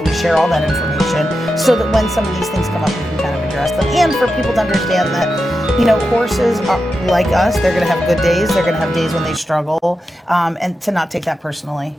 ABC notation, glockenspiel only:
X:1
M:6/8
L:1/8
Q:3/8=64
K:E
V:1 name="Glockenspiel"
g'2 f' e'2 d' | b4 z2 | c' g'2 f' e' e' | d'4 z2 |
g'2 f' e'2 d' |]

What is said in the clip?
We share all that information so that when some of these things come up, we can kind of address them, and for people to understand that you know, horses are like us. They're going to have good days. They're going to have days when they struggle, um, and to not take that personally.